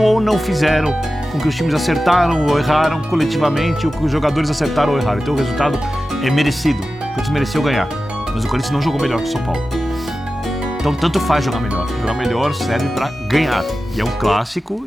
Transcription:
Already playing: upright bass B1, steel-string acoustic guitar B2, five-string banjo F#4, mandolin A#4
0.31 steel-string acoustic guitar F#3 B3 D#4 F#4, five-string banjo B3
0.51 five-string banjo B4
0.67 upright bass F#1, steel-string acoustic guitar F#2, five-string banjo B3, mandolin F#5
0.86 five-string banjo B4, mandolin G5
1.03 steel-string acoustic guitar F#3 B3 D#4 F#4, five-string banjo F#4, mandolin G#5
1.23 five-string banjo B3, mandolin A#5
1.40 upright bass B1, steel-string acoustic guitar B2, five-string banjo F#4, mandolin B5
1.59 five-string banjo B4, mandolin A#5
1.75 steel-string acoustic guitar F#3 B3 D#4 F#4, five-string banjo F#4, mandolin G#5
1.95 five-string banjo B4, mandolin G5
2.12 upright bass B1, steel-string acoustic guitar F#2, five-string banjo D#4, mandolin F#5
2.31 five-string banjo F#3, mandolin E5
2.48 upright bass A#1, steel-string acoustic guitar F#3 B3 D#4 F#4, five-string banjo B3, mandolin D#5
2.67 five-string banjo F#4, mandolin D5
2.84 upright bass A1, steel-string acoustic guitar A2, five-string banjo C#4, mandolin C#5
3.03 mandolin D#5
3.20 upright bass A1, steel-string acoustic guitar E3 A3 C#4 E4, five-string banjo C#4, mandolin C#5
3.33 mandolin B4
3.40 five-string banjo A4
3.45 mandolin D#5
3.57 upright bass G#1, steel-string acoustic guitar G#2, five-string banjo B4, mandolin E5
3.76 five-string banjo A4, mandolin A4
3.93 upright bass F#1, steel-string acoustic guitar F#2, five-string banjo E4
4.12 five-string banjo C#4
4.29 upright bass E1, steel-string acoustic guitar E2, five-string banjo B3
4.48 five-string banjo E4
4.64 steel-string acoustic guitar E3 G#3 B3 E4, five-string banjo B3
4.84 five-string banjo G#4
5.01 upright bass B1, steel-string acoustic guitar B2, five-string banjo B4
5.20 five-string banjo G#4, mandolin B4
5.37 steel-string acoustic guitar E3 G#3 B3 E4, five-string banjo E4, mandolin E5
5.57 five-string banjo B3, mandolin G#5
5.74 upright bass F#1, steel-string acoustic guitar F#2, five-string banjo B3, mandolin A#5
5.82 five-string banjo C#4
5.93 five-string banjo F#4, mandolin C#6
6.09 upright bass C#2, steel-string acoustic guitar F#3 A#3 C#4 F#4, five-string banjo F#4, mandolin D#6
6.29 five-string banjo F#4, mandolin B5
6.46 upright bass B1, steel-string acoustic guitar E3, five-string banjo F#4, mandolin A#5
6.65 five-string banjo F#4, mandolin B5
6.82 upright bass A#1, steel-string acoustic guitar F#3, five-string banjo F#4, mandolin A#5
7.01 five-string banjo C#4, mandolin G5
7.18 upright bass G#1, steel-string acoustic guitar G#3, five-string banjo G#4, mandolin G#5
7.37 five-string banjo G#4, mandolin B4
7.54 upright bass A#1, steel-string acoustic guitar G#3 A#3 D#4 A#4, five-string banjo G#4, mandolin D#5
7.73 steel-string acoustic guitar D#4 A#4, five-string banjo G#4, mandolin G#5
7.90 upright bass G#1, steel-string acoustic guitar G#2, five-string banjo D#4, mandolin A#5
8.09 five-string banjo G#3, mandolin C#6
8.27 upright bass F#1, steel-string acoustic guitar F#2, five-string banjo D#4, mandolin D#6
8.45 five-string banjo G#4, mandolin B5
8.63 upright bass E1, steel-string acoustic guitar E2, five-string banjo B3, mandolin G#5
8.82 five-string banjo E4, mandolin B5
8.99 steel-string acoustic guitar E3 G#3 B3 E4, five-string banjo B4, mandolin C#6
9.18 steel-string acoustic guitar B3 E4, five-string banjo E4, mandolin A#5
9.35 upright bass B1, steel-string acoustic guitar B2, five-string banjo G#4, mandolin G#5
9.54 five-string banjo B4, mandolin B5
9.71 steel-string acoustic guitar E3 G#3 B3 E4, five-string banjo G#4
9.90 five-string banjo B3
10.07 upright bass F#1, steel-string acoustic guitar F#2, five-string banjo C#4, mandolin F#5
10.26 mandolin G#5
10.43 steel-string acoustic guitar F#3 A#3 C#4 F#4, five-string banjo F#4, mandolin A#5
10.62 five-string banjo C#4, mandolin B5
10.79 upright bass C#2, steel-string acoustic guitar C#3, five-string banjo F#4, mandolin A#5
10.98 five-string banjo C#4, mandolin B5
11.15 steel-string acoustic guitar F#3 A#3 C#4 F#4, five-string banjo F#4, mandolin C#6
11.35 five-string banjo F#4, mandolin A#5
11.52 upright bass B1, steel-string acoustic guitar B2, five-string banjo B3, mandolin B5
11.71 five-string banjo D#4, mandolin C#6
11.88 steel-string acoustic guitar B2 D#3 C#4 F#4, five-string banjo B3, mandolin A#5
12.07 steel-string acoustic guitar C#4 F#4, five-string banjo F#4, mandolin G#5
12.24 upright bass F#2, steel-string acoustic guitar F#2, five-string banjo B4, mandolin F#5
12.43 five-string banjo F#4, mandolin C#5
12.60 steel-string acoustic guitar B2 D#3 C#4 F#4 F#5, five-string banjo D#4
12.79 five-string banjo B3, steel-string acoustic guitar D#5
12.97 upright bass B1, steel-string acoustic guitar B2 D#5
13.32 steel-string acoustic guitar F#3 B3 D#4 F#4, mandolin B3 F#4 D#5 B5, five-string banjo B3 D#4 F#4
13.52 steel-string acoustic guitar D#4 F#4 C#5
13.69 upright bass F#1, steel-string acoustic guitar A#2 B4
14.05 steel-string acoustic guitar G#2 G#4, mandolin B3 F#4 D#5 B5, five-string banjo B3 D#4 F#4
14.24 steel-string acoustic guitar A#4

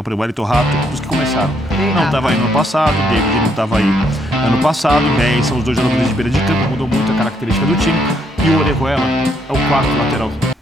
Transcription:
0.53 fingered electric bass D1, distorted electric guitar D2 D3, kick, tambourine, crash
0.82 fingered electric bass D1, distorted electric guitar D2, tambourine, crash
1.11 fingered electric bass C2, distorted electric guitar C3 C4, snare, tambourine, crash
1.40 fingered electric bass D1, distorted electric guitar D2, tambourine, crash
1.57 snare
1.70 fingered electric bass G1, distorted electric guitar G2 G3, kick, crash
1.99 fingered electric bass D1, distorted electric guitar D2, crash
2.28 fingered electric bass A1, distorted electric guitar A2 A3, snare, tambourine, crash
2.58 muted distorted electric guitar stroke, tambourine, crash
2.86 fingered electric bass G1, distorted electric guitar G2 G3, kick, tambourine, crash
3.14 fingered electric bass D1, distorted electric guitar D2 D3, kick, tambourine, crash
3.45 muted distorted electric guitar stroke, muted fingered electric bass stroke, snare, tambourine, crash
3.72 fingered electric bass G1, distorted electric guitar G2 G3, kick, tambourine, crash
4.01 fingered electric bass D1, distorted electric guitar D2, kick, crash
4.32 fingered electric bass C2, distorted electric guitar C3 C4, crash
4.60 muted distorted electric guitar stroke, snare, tambourine, crash
4.64 muted fingered electric bass stroke
4.89 fingered electric bass D1, distorted electric guitar D2 D3, kick, tambourine, crash
5.17 fingered electric bass D1, distorted electric guitar D2 D3, kick, tambourine, crash
5.47 fingered electric bass D1, distorted electric guitar D2, tambourine, crash
5.77 fingered electric bass C2, distorted electric guitar C3 C4, snare, tambourine, crash
6.05 fingered electric bass D1, distorted electric guitar D2, tambourine, crash
6.21 snare
6.33 fingered electric bass G1, distorted electric guitar G2 G3, kick, crash
6.63 fingered electric bass D1, distorted electric guitar D2, crash
6.91 fingered electric bass A1, distorted electric guitar A2 A3, snare, tambourine, crash
7.21 muted distorted electric guitar stroke, muted fingered electric bass stroke, tambourine, crash
7.50 fingered electric bass G1, distorted electric guitar G2 G3, kick, tambourine, crash
7.80 fingered electric bass D1, distorted electric guitar D2 D3, kick, tambourine, crash
8.09 muted distorted electric guitar stroke, muted fingered electric bass stroke, snare, tambourine, crash
8.38 fingered electric bass G1, distorted electric guitar G2 G3, kick, tambourine, crash
8.54 snare
8.67 fingered electric bass D1, distorted electric guitar D2, kick, crash
8.96 fingered electric bass C2, distorted electric guitar C3 C4, tambourine, crash
9.25 muted fingered electric bass stroke, muted distorted electric guitar stroke, snare, tambourine, crash
9.54 fingered electric bass D1, distorted electric guitar D2 D3, kick, tambourine, crash
9.83 fingered electric bass D1, distorted electric guitar D2 D3, kick, tambourine, crash
10.12 fingered electric bass D1, distorted electric guitar D2, tambourine, crash
10.42 fingered electric bass C2, distorted electric guitar C3 C4, snare, tambourine, crash

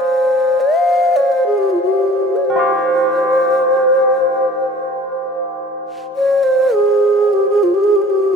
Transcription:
Already playing: tubular bells F4 G#4
0.00 xiao C5
0.60 xiao F5
1.16 xiao C#5
1.32 xiao C5
1.46 xiao G#4
1.58 xiao G4
1.70 xiao F4
1.83 xiao G4
2.36 xiao C#5
2.45 xiao C5
2.50 tubular bells C4
2.56 tubular bells F4 G4
6.16 xiao C#5
6.43 xiao C5
6.74 xiao G#4
7.33 xiao G4
7.49 xiao G#4
7.63 xiao F4
7.74 xiao G4
7.84 xiao G#4
7.96 xiao G4
8.02 xiao G#4
8.10 xiao G4

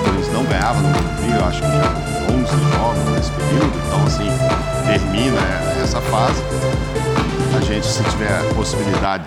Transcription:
Already playing: analog synth pad B2 E3 G#3 E4 G#4, supersaw synth B4
0.06 kick, clap, closed hi-hat
0.17 supersaw synth G#4, closed hi-hat
0.29 analog synth bass E2, open hi-hat
0.40 analog synth bass E2, closed hi-hat
0.51 analog synth pad D3 F3 A3 F4 A4, supersaw synth F5, kick, closed hi-hat
0.62 closed hi-hat
0.73 analog synth bass D2, open hi-hat
0.84 analog synth bass D2, supersaw synth F5, closed hi-hat
0.95 kick, clap, closed hi-hat
1.06 closed hi-hat
1.17 analog synth bass D2, open hi-hat
1.29 analog synth bass D2, supersaw synth F5, closed hi-hat
1.40 kick, closed hi-hat
1.51 closed hi-hat
1.62 analog synth bass D2, supersaw synth E5, open hi-hat
1.73 analog synth bass D2, closed hi-hat
1.84 kick, clap, closed hi-hat
1.95 supersaw synth F5, closed hi-hat
2.06 analog synth bass D1, open hi-hat
2.17 analog synth bass D2, closed hi-hat
2.29 supersaw synth D5, kick, closed hi-hat
2.40 closed hi-hat
2.51 analog synth bass D2, clap, open hi-hat
2.62 analog synth bass D2, supersaw synth D5, closed hi-hat
2.73 kick, clap, closed hi-hat
2.84 closed hi-hat
2.95 analog synth bass D2, open hi-hat
3.06 analog synth bass D2, supersaw synth D5, closed hi-hat
3.18 kick, closed hi-hat
3.29 closed hi-hat
3.40 analog synth bass D2, supersaw synth C5, open hi-hat
3.51 analog synth bass D2, closed hi-hat
3.62 kick, clap, closed hi-hat
3.73 supersaw synth D5, closed hi-hat
3.84 analog synth bass D1, open hi-hat
3.95 analog synth bass D2, closed hi-hat
4.06 analog synth pad C3 E3 G3 E4 G4, supersaw synth E5, kick, closed hi-hat
4.18 closed hi-hat
4.29 analog synth bass C2, open hi-hat
4.40 analog synth bass C2, supersaw synth E5, closed hi-hat
4.51 kick, clap, closed hi-hat
4.62 closed hi-hat
4.73 analog synth bass C2, open hi-hat
4.84 analog synth bass C2, supersaw synth E5, closed hi-hat
4.95 kick, closed hi-hat
5.06 closed hi-hat
5.17 analog synth bass C2, supersaw synth D5, open hi-hat
5.29 analog synth bass C2, closed hi-hat
5.40 kick, clap, closed hi-hat
5.51 supersaw synth E5, closed hi-hat
5.62 analog synth bass G1, open hi-hat
5.73 analog synth bass C2, closed hi-hat
5.84 analog synth pad A4, supersaw synth C5, kick, closed hi-hat
5.95 closed hi-hat
6.06 analog synth bass C2, clap, open hi-hat
6.17 analog synth bass C2, supersaw synth C5, closed hi-hat
6.29 kick, clap, closed hi-hat
6.40 closed hi-hat
6.51 analog synth bass C2, open hi-hat
6.62 analog synth bass C2, supersaw synth C5, closed hi-hat
6.73 kick, closed hi-hat
6.84 closed hi-hat
6.95 analog synth bass C2, supersaw synth A4, snare, open hi-hat
7.06 analog synth bass C2, closed hi-hat
7.18 kick, snare, clap, closed hi-hat
7.29 supersaw synth G4, snare, closed hi-hat
7.40 analog synth bass C2, snare, open hi-hat
7.51 analog synth bass C2, snare, closed hi-hat
7.62 analog synth pad C3 A3 A4, supersaw synth C5, kick, closed hi-hat
7.73 closed hi-hat
7.84 analog synth bass A1, open hi-hat
7.95 analog synth bass A1, supersaw synth C5, closed hi-hat
8.06 kick, clap, closed hi-hat
8.18 closed hi-hat
8.29 analog synth bass A1, open hi-hat
8.40 analog synth bass A1, supersaw synth C5, closed hi-hat
8.51 kick, closed hi-hat
8.62 closed hi-hat
8.73 analog synth bass A1, supersaw synth B4, open hi-hat
8.84 analog synth bass A1, closed hi-hat
8.95 kick, clap, closed hi-hat

